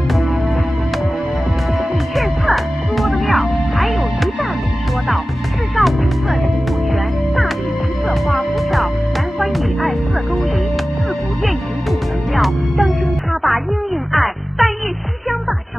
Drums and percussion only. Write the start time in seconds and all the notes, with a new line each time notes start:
0.10 cajon bass
0.51 cajon slap
0.94 cajon slap
1.33 cajon slap
1.59 cajon bass
1.73 cajon slap
2.00 cajon bass
2.15 cajon bass
2.58 cajon slap
2.97 cajon bass
3.38 cajon slap
3.79 cajon slap
4.22 cajon slap
4.62 cajon slap
4.88 cajon bass
5.02 cajon slap
5.29 cajon bass
5.44 cajon bass
5.87 cajon slap
6.11 cajon bass
6.25 cajon slap
6.67 cajon bass
7.08 cajon slap
7.51 cajon slap
7.91 cajon slap
8.16 cajon bass
8.30 cajon slap
8.58 cajon bass
8.73 cajon bass
9.15 cajon slap
9.55 cajon bass
9.95 cajon slap
10.36 cajon slap
10.79 cajon slap
11.19 cajon slap
11.59 cajon slap
11.86 cajon bass
12.02 cajon bass
12.44 cajon slap
12.83 cajon slap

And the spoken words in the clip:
你劝色说的妙，还有一半没说到。世上无色人不全，大地无色花不俏。男欢女爱色勾引，自古恋情不